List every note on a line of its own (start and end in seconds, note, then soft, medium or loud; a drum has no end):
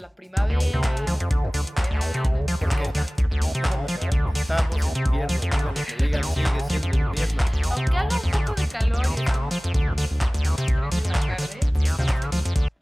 0.37 0.44 D2 medium
0.37 0.69 D2 medium
0.37 kick loud
0.37 closed hi-hat medium
0.50 0.62 D2 loud
0.60 0.71 E2 medium
0.60 open hi-hat loud
0.73 0.82 D2 medium
0.73 0.99 C3 medium
0.84 kick loud
0.84 clap loud
0.84 closed hi-hat medium
0.97 1.05 D3 medium
0.97 closed hi-hat soft
1.07 1.17 D2 medium
1.07 1.14 F3 medium
1.07 open hi-hat medium
1.20 1.29 F2 medium
1.20 closed hi-hat medium
1.31 1.41 D2 medium
1.31 1.45 D3 medium
1.31 kick loud
1.31 closed hi-hat medium
1.44 1.49 D2 medium
1.54 1.64 D2 medium
1.54 1.61 D3 medium
1.54 open hi-hat loud
1.67 closed hi-hat medium
1.77 1.85 D2 medium
1.77 kick loud
1.77 clap loud
1.77 closed hi-hat soft
1.84 closed hi-hat medium
1.91 2.03 D2 loud
2.01 2.12 E2 medium
2.01 open hi-hat medium
2.14 2.39 C3 medium
2.14 closed hi-hat medium
2.24 2.56 D2 loud
2.24 kick loud
2.24 closed hi-hat medium
2.38 2.46 D3 medium
2.48 2.55 F3 medium
2.48 open hi-hat loud
2.61 2.69 D2 medium
2.61 2.70 F2 medium
2.71 2.86 D3 medium
2.71 kick loud
2.71 clap loud
2.71 closed hi-hat medium
2.85 2.90 D2 medium
2.85 closed hi-hat medium
2.95 3.05 D2 medium
2.95 3.02 D3 medium
2.95 open hi-hat medium
3.08 closed hi-hat soft
3.18 3.28 D2 medium
3.18 3.25 D2 medium
3.18 kick loud
3.18 closed hi-hat medium
3.31 3.43 D2 loud
3.42 3.52 D2 medium
3.42 3.53 E2 medium
3.42 open hi-hat loud
3.55 3.80 C3 medium
3.55 closed hi-hat medium
3.65 kick loud
3.65 clap loud
3.65 closed hi-hat soft
3.72 closed hi-hat medium
3.78 3.87 D3 medium
3.88 3.96 F3 medium
3.88 open hi-hat medium
4.02 4.10 F2 medium
4.02 closed hi-hat medium
4.12 4.44 D2 loud
4.12 4.26 D3 medium
4.12 kick loud
4.12 closed hi-hat medium
4.25 4.31 D2 medium
4.35 4.43 D3 medium
4.35 open hi-hat loud
4.49 4.56 D2 medium
4.59 4.66 D2 medium
4.59 kick loud
4.59 clap loud
4.59 closed hi-hat medium
4.72 4.84 D2 loud
4.72 closed hi-hat soft
4.82 4.92 D2 medium
4.82 4.93 E2 medium
4.82 open hi-hat medium
4.95 5.20 C3 medium
4.95 closed hi-hat soft
5.06 5.16 D2 medium
5.06 kick loud
5.06 closed hi-hat medium
5.19 5.27 D3 medium
5.29 5.39 D2 medium
5.29 5.36 F3 medium
5.29 open hi-hat loud
5.42 5.51 F2 medium
5.42 closed hi-hat medium
5.52 5.67 D3 medium
5.52 kick loud
5.52 clap loud
5.52 closed hi-hat soft
5.59 closed hi-hat medium
5.66 5.71 D2 medium
5.76 5.83 D3 medium
5.76 open hi-hat medium
5.89 closed hi-hat medium
5.99 6.31 D2 medium
5.99 6.07 D2 medium
5.99 kick loud
5.99 closed hi-hat medium
6.13 6.24 D2 loud
6.23 6.34 E2 medium
6.23 open hi-hat loud
6.36 6.44 D2 medium
6.36 6.61 C3 medium
6.46 kick loud
6.46 clap loud
6.46 closed hi-hat medium
6.59 6.68 D3 medium
6.59 closed hi-hat soft
6.70 6.80 D2 medium
6.70 6.77 F3 medium
6.70 open hi-hat medium
6.83 6.91 F2 medium
6.83 closed hi-hat soft
6.93 7.03 D2 medium
6.93 7.08 D3 medium
6.93 kick loud
6.93 closed hi-hat medium
7.07 7.12 D2 medium
7.17 7.72 A1 medium
7.17 7.24 D3 medium
7.17 open hi-hat loud
7.30 closed hi-hat medium
7.40 7.47 D2 medium
7.40 kick loud
7.40 clap loud
7.40 closed hi-hat soft
7.47 closed hi-hat medium
7.53 7.65 D2 loud
7.63 7.74 E2 medium
7.63 open hi-hat medium
7.77 8.01 C3 medium
7.77 closed hi-hat soft
7.87 8.19 D2 medium
7.87 kick loud
7.87 closed hi-hat medium
8.00 8.09 D3 medium
8.10 8.18 F3 medium
8.10 open hi-hat loud
8.23 8.31 D2 medium
8.23 8.32 F2 medium
8.34 8.48 D3 medium
8.34 kick loud
8.34 clap loud
8.34 closed hi-hat medium
8.47 8.53 D2 medium
8.47 closed hi-hat soft
8.57 8.67 D2 medium
8.57 8.64 D3 medium
8.57 open hi-hat medium
8.70 closed hi-hat soft
8.81 8.88 D2 medium
8.81 8.91 D2 medium
8.81 kick loud
8.81 closed hi-hat medium
8.94 9.05 D2 loud
9.04 9.14 D2 medium
9.04 9.15 E2 medium
9.04 open hi-hat loud
9.17 9.42 C3 medium
9.17 closed hi-hat soft
9.27 kick loud
9.27 clap loud
9.27 closed hi-hat soft
9.34 closed hi-hat medium
9.41 9.49 D3 medium
9.51 9.58 F3 medium
9.51 open hi-hat medium
9.64 9.73 F2 medium
9.64 closed hi-hat soft
9.74 10.06 D2 loud
9.74 9.89 D3 medium
9.74 kick loud
9.74 closed hi-hat medium
9.88 9.93 D2 medium
9.98 10.05 D3 medium
9.98 open hi-hat loud
10.11 10.19 D2 medium
10.21 10.29 D2 medium
10.21 kick medium
10.21 clap loud
10.21 closed hi-hat medium
10.34 10.46 D2 loud
10.34 closed hi-hat medium
10.45 10.55 D2 medium
10.45 10.56 E2 medium
10.45 open hi-hat medium
10.58 10.83 C3 medium
10.58 closed hi-hat medium
10.68 10.78 D2 medium
10.68 kick loud
10.68 closed hi-hat medium
10.81 10.90 D3 medium
10.92 11.02 D2 medium
10.92 10.99 F3 medium
10.92 open hi-hat medium
11.05 11.13 F2 medium
11.05 closed hi-hat medium
11.15 11.30 D3 medium
11.15 kick loud
11.15 clap loud
11.15 closed hi-hat soft
11.22 closed hi-hat medium
11.28 11.34 D2 medium
11.38 11.46 D3 medium
11.38 open hi-hat medium
11.52 closed hi-hat medium
11.62 11.69 D2 medium
11.62 11.94 D2 loud
11.62 kick loud
11.62 closed hi-hat medium
11.75 11.87 D2 loud
11.85 11.96 E2 medium
11.85 open hi-hat loud
11.98 12.06 D2 medium
11.98 12.23 C3 medium
12.09 kick loud
12.09 clap loud
12.09 closed hi-hat medium
12.22 12.30 D3 medium
12.22 closed hi-hat medium
12.32 12.42 D2 medium
12.32 12.40 F3 medium
12.32 open hi-hat medium
12.45 12.54 F2 medium
12.45 closed hi-hat medium
12.56 12.66 D2 medium
12.56 12.68 D3 medium
12.56 kick loud
12.56 closed hi-hat medium